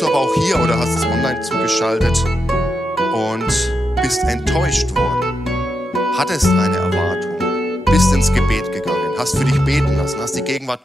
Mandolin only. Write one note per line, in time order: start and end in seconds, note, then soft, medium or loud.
0.07 0.52 B4 medium
0.55 0.94 A4 medium
0.96 1.03 A4 medium
1.02 1.48 G#4 medium
1.51 1.86 A4 medium
2.01 2.25 B4 medium
2.26 2.32 A4 medium
2.49 2.95 C#5 medium
2.97 3.37 B4 medium
3.41 3.47 A4 soft
3.48 3.94 G#4 medium
3.97 4.46 F#4 medium
4.47 4.82 G#4 medium
4.96 5.20 B4 medium
5.22 5.28 A4 medium
5.46 5.91 C#5 medium
5.95 6.44 B4 medium
6.44 6.89 A4 medium
6.92 7.37 G#4 medium
7.40 7.74 A4 medium
7.87 8.11 B4 medium
8.14 8.37 A4 medium
8.37 8.82 C#5 medium
8.88 9.36 B4 medium
9.36 9.43 A4 medium
9.44 9.51 A4 soft
9.52 9.58 A4 medium
9.59 9.65 A4 soft
9.66 9.72 A4 soft
9.73 9.78 A4 soft
9.80 9.85 A4 soft
9.87 9.95 A4 soft
9.96 10.02 A4 soft
10.03 10.10 A4 soft
10.13 10.18 A4 soft
10.19 10.26 A4 soft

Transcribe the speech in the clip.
du aber auch hier oder hast online zugeschaltet und bist enttäuscht worden, hattest eine Erwartung, bist ins Gebet gegangen, hast für dich beten lassen, hast die Gegenwart